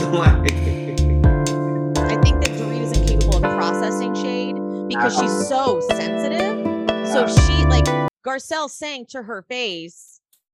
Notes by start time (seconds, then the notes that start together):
Already playing: D3 D4 E4 F4 C5
0.26 E2, kick
0.49 finger snap, closed hi-hat
0.98 D2, closed hi-hat
1.23 D3 D4 E4 F4 C5, kick
1.46 closed hi-hat
1.95 D2 D3 D4 E4 F4 B4, closed hi-hat
2.04 C5
2.23 D2, kick
2.45 finger snap, closed hi-hat
2.94 G#1, closed hi-hat
3.07 closed hi-hat
3.21 closed hi-hat
3.32 closed hi-hat
3.43 G3 D4 F4 A4 B4
5.17 G3 D4 F4 A4 B4
5.40 D5
5.67 B4
5.89 A3 E4 G4 A4 B4 D5 E5
6.38 G4 D5
6.65 E4
6.87 A3 E4 G4 B4 D5 E5
7.36 D2 D3 C4 E4 F4 D5, kick, closed hi-hat
7.86 B4 G5, closed hi-hat